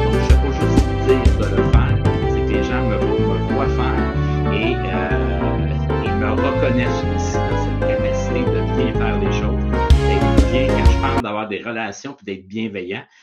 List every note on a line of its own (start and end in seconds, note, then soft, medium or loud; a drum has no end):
0.00 0.23 B1 medium
0.00 0.26 B2 medium
0.00 0.26 D3 medium
0.00 0.26 G3 medium
0.00 0.26 D4 medium
0.00 0.26 G4 medium
0.00 0.30 A4 loud
0.13 0.23 G3 medium
0.13 0.23 B3 medium
0.13 0.23 D4 medium
0.13 0.23 G4 medium
0.13 closed hi-hat medium
0.22 snare soft
0.29 0.56 C2 medium
0.29 1.05 C3 medium
0.29 2.17 E3 medium
0.29 2.18 G3 medium
0.29 2.18 C4 medium
0.29 1.70 C4 medium
0.29 1.70 E4 medium
0.29 2.17 G4 medium
0.29 1.74 G4 medium
0.29 kick loud
0.29 closed hi-hat medium
0.61 0.76 A1 medium
0.61 0.71 G3 medium
0.61 0.71 C4 medium
0.61 0.71 E4 medium
0.61 0.72 G4 medium
0.61 closed hi-hat medium
0.77 1.19 G1 medium
0.77 kick medium
0.77 snare loud
0.77 closed hi-hat medium
1.09 1.19 G3 medium
1.09 1.19 C4 medium
1.09 1.19 E4 medium
1.09 1.19 G4 medium
1.09 closed hi-hat medium
1.25 1.66 G1 medium
1.25 kick loud
1.25 snare medium
1.41 snare medium
1.57 1.67 G3 medium
1.57 1.68 C4 medium
1.57 1.67 E4 medium
1.57 1.68 G4 loud
1.57 high tom medium
1.66 high tom medium
1.73 2.14 G1 loud
1.73 kick medium
1.73 mid tom medium
1.89 mid tom medium
2.05 2.15 G3 medium
2.05 2.15 C4 medium
2.05 2.15 E4 medium
2.05 2.15 G4 medium
2.05 2.21 A4 medium
2.05 2.23 A4 medium
2.05 floor tom loud
2.14 floor tom medium
2.21 2.63 C2 medium
2.21 2.97 C3 medium
2.21 3.16 E3 medium
2.21 3.16 G3 medium
2.21 3.16 C4 medium
2.21 3.14 C4 medium
2.21 2.52 E4 medium
2.21 2.29 F#4 soft
2.21 2.52 G4 medium
2.21 2.54 G4 medium
2.27 3.17 G4 medium
2.53 2.63 G3 medium
2.53 2.63 C4 soft
2.53 2.64 E4 medium
2.53 3.01 E4 medium
2.53 2.63 G4 medium
2.53 3.14 G4 medium
2.53 2.98 C5 medium
2.53 3.01 C5 medium
2.70 3.11 B1 medium
3.01 3.11 G3 medium
3.01 3.11 C4 medium
3.01 3.48 C#4 medium
3.01 3.11 E4 medium
3.01 3.48 E4 medium
3.01 3.12 G4 medium
3.01 3.49 A4 medium
3.18 3.45 A1 medium
3.18 3.93 A2 medium
3.18 4.12 E3 soft
3.18 4.12 A3 medium
3.18 4.12 C#4 medium
3.18 4.12 G4 medium
3.48 3.64 G1 medium
3.48 3.59 A3 medium
3.48 3.59 C#4 medium
3.48 4.10 C#4 medium
3.48 3.59 E4 medium
3.48 4.10 E4 medium
3.48 3.97 G4 medium
3.48 3.60 G4 medium
3.48 3.97 G4 medium
3.66 4.07 C#2 medium
3.96 4.07 A3 medium
3.96 4.62 A3 medium
3.96 4.07 C#4 medium
3.96 4.62 D4 medium
3.96 4.08 E4 medium
3.96 4.61 F#4 medium
3.96 4.08 A4 medium
4.14 4.55 D2 medium
4.14 4.90 D3 medium
4.14 5.08 F#3 medium
4.14 5.09 A3 medium
4.14 5.09 D4 medium
4.14 5.09 A4 medium
4.45 4.56 A3 medium
4.45 4.56 D4 medium
4.45 4.56 F#4 medium
4.45 4.56 A4 medium
4.62 5.03 B1 medium
4.62 5.08 A3 soft
4.62 5.08 D4 medium
4.62 5.07 F#4 medium
4.62 5.10 F#4 medium
4.93 5.04 A3 medium
4.93 5.04 D4 medium
4.93 5.04 F#4 soft
4.93 5.04 A4 medium
5.10 5.37 C2 medium
5.10 5.86 C3 medium
5.10 6.05 E3 medium
5.10 6.05 A#3 soft
5.10 6.03 A#3 soft
5.10 6.05 C4 soft
5.10 6.03 E4 soft
5.10 5.58 G4 medium
5.10 5.55 G4 medium
5.10 6.05 G4 medium
5.41 5.56 A#1 medium
5.41 5.51 C4 medium
5.41 5.52 E4 medium
5.41 5.52 G4 medium
5.41 5.52 A#4 medium
5.59 5.99 D2 medium
5.89 6.00 C4 medium
5.89 6.00 E4 medium
5.89 6.00 G4 medium
5.89 6.05 A4 medium
5.89 6.06 A4 medium
5.89 6.00 A#4 medium
6.06 6.47 F1 medium
6.06 7.00 F3 medium
6.06 7.01 A3 medium
6.06 7.01 C4 medium
6.06 6.85 C4 medium
6.06 6.37 G4 medium
6.06 6.21 G4 medium
6.06 7.00 A4 medium
6.37 6.48 C4 medium
6.37 6.48 F4 medium
6.37 6.99 F4 medium
6.37 6.48 A4 medium
6.37 6.99 A4 medium
6.37 6.86 C5 medium
6.37 6.48 C5 medium
6.37 6.83 C5 medium
6.55 6.95 A1 medium
6.85 6.96 C4 medium
6.85 7.33 C4 medium
6.85 7.33 D4 medium
6.85 6.96 F4 medium
6.85 7.33 G#4 medium
6.85 6.96 A4 medium
6.85 6.96 C5 medium
7.03 7.29 F1 medium
7.03 7.97 D3 medium
7.03 7.97 G#3 medium
7.03 7.97 C4 medium
7.03 7.97 F4 medium
7.33 7.48 G1 medium
7.33 7.95 C4 medium
7.33 7.44 D4 medium
7.33 7.95 D4 medium
7.33 7.44 F4 medium
7.33 7.44 G#4 medium
7.33 7.79 G#4 medium
7.33 7.51 G#4 medium
7.33 7.44 C5 medium
7.51 7.91 G#1 medium
7.51 7.60 B4 medium
7.82 7.92 D4 medium
7.82 8.46 E4 medium
7.82 7.92 F4 medium
7.82 8.74 G4 medium
7.82 7.92 G#4 medium
7.82 8.46 C5 medium
7.82 7.92 C5 medium
7.82 8.30 C5 medium
7.98 8.39 G1 medium
7.98 8.74 G2 medium
7.98 8.92 E3 medium
7.98 8.92 G3 medium
7.98 8.92 C4 medium
7.98 8.92 G4 medium
8.29 8.40 C4 medium
8.29 8.40 E4 medium
8.29 8.40 G4 medium
8.29 8.47 B4 medium
8.29 8.40 C5 medium
8.46 8.87 A1 medium
8.46 8.92 C4 medium
8.46 8.92 E4 medium
8.46 8.76 A4 medium
8.46 8.95 A4 medium
8.77 8.88 C4 medium
8.77 8.88 E4 medium
8.77 8.88 G4 medium
8.77 8.83 A4 medium
8.77 8.88 C5 medium
8.94 9.21 G#1 loud
8.94 9.69 G#2 soft
8.94 9.88 D#3 medium
8.94 9.88 G#3 soft
8.94 9.88 C4 medium
8.94 9.87 C4 soft
8.94 9.87 D#4 soft
8.94 9.88 F#4 medium
8.94 9.39 G#4 medium
9.25 9.40 A#1 medium
9.25 9.36 C4 medium
9.25 9.36 D#4 medium
9.25 9.36 F#4 medium
9.25 9.36 G#4 medium
9.42 9.83 C2 medium
9.73 9.83 C4 medium
9.73 9.83 D#4 medium
9.73 9.83 F#4 medium
9.73 9.84 A#4 medium
9.73 9.89 A#4 medium
9.73 9.90 A#4 medium
9.90 10.17 C#2 medium
9.90 10.65 C#3 medium
9.90 10.84 G#3 medium
9.90 10.84 C#4 medium
9.90 10.69 C#4 medium
9.90 9.98 E4 medium
9.90 10.68 F4 medium
9.90 10.20 G#4 loud
9.90 kick loud
9.90 crash loud
9.96 10.84 F4 medium
10.21 10.40 A#1 medium
10.21 10.31 G#3 medium
10.21 10.31 C#4 medium
10.21 10.31 F4 medium
10.21 10.31 G#4 medium
10.21 10.31 C#5 medium
10.21 10.39 C#5 medium
10.21 ride medium
10.37 10.86 G#1 medium
10.37 10.69 C5 loud
10.37 kick medium
10.37 snare loud
10.37 ride medium
10.69 10.79 G#3 medium
10.69 10.79 C#4 medium
10.69 11.17 C#4 medium
10.69 10.79 F4 medium
10.69 11.16 F4 medium
10.69 10.79 G#4 medium
10.69 11.17 A#4 loud
10.69 10.79 D#5 medium
10.69 snare soft
10.69 ride medium
10.85 11.20 F#1 loud
10.85 11.20 F#3 medium
10.85 11.20 A#3 medium
10.85 11.20 C#4 medium
10.85 11.20 F4 medium
10.85 11.20 A#4 medium
10.85 kick loud
10.85 ride medium
11.16 11.20 A#3 medium
11.16 11.20 C#4 medium
11.16 11.20 F4 medium
11.16 11.20 F#4 medium
11.16 11.20 A#4 medium